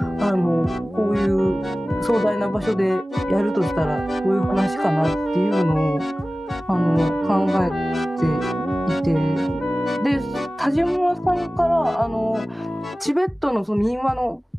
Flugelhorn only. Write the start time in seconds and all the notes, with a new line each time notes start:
Already playing: G4
0.22 G4
0.45 F#4
0.69 F#4
0.94 F#4
1.38 A#4
1.64 A#4
1.88 B4
2.64 F#4
2.89 F#4
3.14 B4
3.37 A#4
3.60 B4
3.84 G4
4.08 G4
4.33 F#4
4.57 G4
4.78 G4
5.03 B4
5.26 A#4
5.51 B4
5.74 C#5
5.99 F#4
6.23 A#4
6.49 F#4
6.72 F#4
6.97 B4
7.21 A#4
7.46 B4
7.70 G4
7.95 G4
8.18 F#4
8.43 F#4
8.67 F#4
9.15 A#4
9.37 A#4
9.61 B4
10.13 A#4
10.37 F#4
10.62 D4
10.87 D4
11.13 E4
11.38 F#4
11.60 G#4
12.55 E4
12.93 G4
13.05 A4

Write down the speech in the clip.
あの、こういう壮大な場所でやるとしたらどういう話かなっていうのを、あの、考えていて、で、田島さんから、あの、チベットのその民話の